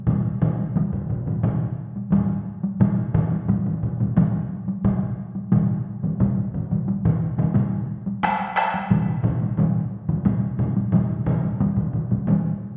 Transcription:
0.07 taiko low-mid loud
0.07 taiko mid medium
0.07 taiko high medium
0.42 taiko low-mid loud
0.42 taiko mid loud
0.60 taiko high soft
0.76 taiko low-mid medium
0.76 taiko mid medium
0.76 taiko high medium
0.93 taiko low-mid medium
0.93 taiko mid medium
1.09 taiko low-mid medium
1.09 taiko mid medium
1.26 taiko low-mid medium
1.26 taiko mid medium
1.26 taiko high soft
1.43 taiko low-mid loud
1.43 taiko mid loud
1.43 taiko high medium
1.96 taiko high soft
2.12 taiko low-mid loud
2.12 taiko mid medium
2.12 taiko high medium
2.64 taiko high medium
2.80 taiko low-mid loud
2.80 taiko mid medium
2.80 taiko high medium
3.15 taiko low-mid loud
3.15 taiko mid loud
3.32 taiko high medium
3.48 taiko low-mid medium
3.48 taiko mid medium
3.48 taiko high medium
3.66 taiko low-mid medium
3.66 taiko mid medium
3.83 taiko low-mid medium
3.83 taiko mid medium
4.00 taiko low-mid medium
4.00 taiko mid medium
4.00 taiko high medium
4.17 taiko low-mid loud
4.17 taiko mid loud
4.17 taiko high medium
4.68 taiko high medium
4.84 taiko low-mid loud
4.84 taiko mid medium
4.84 taiko high medium
5.35 taiko high medium
5.52 taiko low-mid loud
5.52 taiko mid medium
5.52 taiko high medium
6.03 taiko low-mid medium
6.03 taiko mid medium
6.03 taiko high medium
6.20 taiko low-mid medium
6.20 taiko mid medium
6.20 taiko high medium
6.54 taiko low-mid medium
6.54 taiko mid medium
6.71 taiko low-mid medium
6.71 taiko mid medium
6.71 taiko high medium
6.88 taiko high medium
7.05 taiko low-mid medium
7.05 taiko mid loud
7.39 taiko low-mid loud
7.39 taiko mid medium
7.39 taiko high medium
7.55 taiko low-mid loud
7.55 taiko mid medium
7.55 taiko high medium
8.06 taiko high medium
8.23 taiko rim medium
8.23 taiko high medium
8.57 taiko rim medium
8.74 taiko high medium
8.90 taiko low-mid medium
8.90 taiko mid loud
8.90 taiko high medium
9.24 taiko low-mid loud
9.24 taiko mid loud
9.42 taiko high medium
9.57 taiko low-mid medium
9.57 taiko mid loud
9.57 taiko high medium
10.09 taiko low-mid medium
10.09 taiko mid medium
10.09 taiko high medium
10.25 taiko low-mid loud
10.25 taiko mid medium
10.25 taiko high medium
10.59 taiko low-mid loud
10.59 taiko mid medium
10.77 taiko high medium
10.92 taiko low-mid loud
10.92 taiko mid medium
10.92 taiko high medium
11.26 taiko low-mid loud
11.26 taiko mid loud
11.45 taiko high medium
11.60 taiko low-mid medium
11.60 taiko mid medium
11.60 taiko high medium
11.77 taiko low-mid medium
11.77 taiko mid medium
11.93 taiko low-mid medium
11.93 taiko mid medium
12.11 taiko low-mid medium
12.11 taiko mid medium
12.11 taiko high medium
12.27 taiko low-mid medium
12.27 taiko mid loud
12.27 taiko high medium

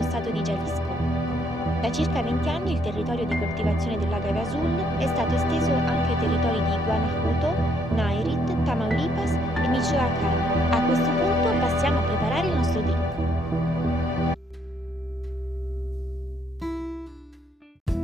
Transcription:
0.00 2.60 E1 medium
0.00 2.60 E2 medium
0.00 0.20 E2 medium
0.00 2.60 B3 medium
0.00 2.60 G4 medium
0.00 2.60 D5 medium
0.33 0.53 E3 soft
0.67 0.87 E2 soft
1.00 1.19 E2 medium
1.32 1.52 E2 soft
1.66 1.86 E2 medium
1.99 2.19 E2 medium
2.31 2.51 E2 medium
2.64 7.88 E1 soft
2.64 7.88 E2 soft
2.64 2.85 E2 medium
2.64 7.88 B3 medium
2.64 7.89 G4 medium
2.64 7.89 D5 medium
2.98 3.18 E3 soft
3.31 3.51 E2 medium
3.31 5.25 C7 soft
3.64 3.83 E2 medium
3.98 4.17 E2 soft
4.30 4.50 E2 medium
4.63 4.82 E2 medium
4.96 5.15 E2 medium
5.28 5.48 E2 medium
5.61 5.81 E3 soft
5.94 6.14 E2 medium
6.26 6.46 E2 medium
6.59 6.79 E2 medium
6.92 7.12 E2 medium
7.25 7.45 E2 medium
7.58 7.78 E2 medium
7.91 13.15 E1 medium
7.91 8.11 E2 medium
7.91 13.15 E2 medium
7.91 13.15 B3 medium
7.91 13.15 G4 medium
7.91 13.15 D5 medium
8.25 8.45 E3 soft
8.58 8.78 E2 medium
8.91 9.11 E2 medium
8.91 10.85 B6 soft
9.24 9.44 E2 medium
9.56 9.76 E2 medium
9.56 11.51 A5 soft
9.56 11.51 A6 soft
9.89 10.09 E2 medium
10.22 10.42 E2 medium
10.55 10.75 E2 medium
10.88 11.08 E3 soft
11.21 11.41 E2 medium
11.54 11.74 E2 medium
11.87 12.07 E2 medium
12.20 12.40 E2 soft
12.53 12.73 E2 medium
12.85 13.06 E2 medium
13.18 14.35 E1 soft
13.18 13.38 E2 medium
13.18 14.35 E2 soft
13.18 14.35 B3 medium
13.18 14.35 G4 medium
13.18 14.35 D5 medium
13.52 13.72 E3 soft
13.85 14.05 E2 medium
14.17 14.35 E2 medium

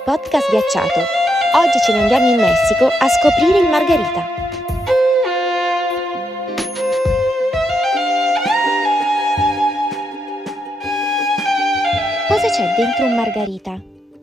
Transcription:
0.35 0.54 C#5 medium
0.52 0.69 C5 medium
0.67 0.78 C#5 medium
0.79 0.91 C#5 medium
0.90 1.01 F5 medium
1.00 1.15 E5 medium
1.14 1.29 F5 medium
1.27 1.43 G5 medium
1.41 1.87 F5 medium
1.86 2.18 E5 medium
2.16 2.37 F5 medium
2.38 2.86 E5 medium
2.90 3.00 E5 medium
3.03 3.43 F5 medium
3.41 4.34 F4 medium
4.86 5.27 C5 medium
5.25 6.06 F4 medium
6.76 7.54 C5 medium
7.53 7.71 E5 medium
7.69 7.85 F5 medium
7.84 7.99 G5 medium
7.97 8.39 F5 medium
8.37 8.86 A#5 medium
8.85 10.00 G#5 medium
10.82 11.47 G#5 medium
11.45 11.86 G5 medium
11.84 12.00 F5 medium
11.98 12.39 E5 medium
12.37 12.83 F5 medium
12.82 12.94 G5 medium
12.93 13.03 F5 medium
13.01 13.13 E5 medium
13.11 13.20 F5 medium

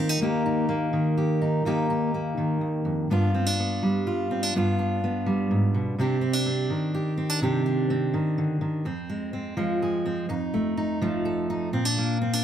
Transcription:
0.00 0.21 D#2 medium
0.00 0.93 D#3 medium
0.00 0.21 A#3 soft
0.00 0.21 G4 soft
0.09 0.21 D#4 soft
0.21 1.64 D#2 medium
0.21 0.68 A#3 medium
0.21 0.45 D#4 soft
0.21 1.17 G4 medium
0.46 1.40 D#4 soft
0.69 1.62 A#3 medium
0.93 2.36 D#3 medium
1.18 1.67 G4 soft
1.42 1.62 D#4 soft
1.65 2.60 D#2 medium
1.65 2.13 A#3 medium
1.65 1.89 D#4 medium
1.65 3.12 G4 medium
1.90 3.07 D#4 soft
2.14 3.07 A#3 soft
2.38 3.09 D#3 medium
2.61 2.84 D#2 medium
2.85 3.09 F2 medium
3.10 4.51 G2 medium
3.10 3.59 B3 medium
3.10 3.34 D4 medium
3.10 4.06 F4 medium
3.35 3.46 C4 soft
3.46 4.30 D4 soft
3.60 4.51 B3 soft
3.83 4.60 G3 medium
4.07 4.54 F4 medium
4.31 4.43 C4 soft
4.43 4.54 D4 soft
4.55 5.50 G2 medium
4.55 5.03 B3 medium
4.55 4.78 D4 soft
4.55 5.99 F4 medium
4.79 6.00 D4 soft
5.04 5.95 B3 soft
5.26 6.70 G3 medium
5.51 5.74 G#2 medium
5.74 5.98 B2 medium
5.99 6.70 C3 medium
5.99 6.21 C4 medium
5.99 6.21 D4 soft
5.99 6.93 G4 medium
6.21 6.33 C4 medium
6.33 7.17 D4 soft
6.46 7.17 C4 medium
6.70 8.12 D#3 medium
6.94 7.39 G4 medium
7.17 7.30 C4 medium
7.30 7.41 D4 soft
7.42 8.13 C3 medium
7.42 7.89 C4 soft
7.42 7.65 D4 medium
7.42 8.83 G4 medium
7.66 8.83 D4 medium
7.90 8.83 C4 soft
8.14 8.60 D#3 medium
8.38 8.61 D3 medium
8.61 8.85 D#3 medium
8.85 10.26 F2 medium
8.85 9.33 C4 medium
9.10 9.56 G#3 medium
9.33 10.04 C4 soft
9.57 10.33 F3 medium
9.57 10.29 G#3 medium
9.82 10.27 G#4 soft
10.06 10.29 C4 medium
10.29 11.70 F2 medium
10.29 10.76 D#4 medium
10.54 11.01 A3 medium
10.77 11.49 D#4 medium
11.02 12.43 F3 medium
11.02 11.71 A3 medium
11.25 11.70 A4 medium
11.50 11.71 D#4 medium
11.73 12.43 A#2 medium
11.73 11.85 C4 medium
11.85 12.21 D4 soft
11.98 12.43 A#3 medium
12.22 12.33 C4 medium
12.33 12.43 D4 medium

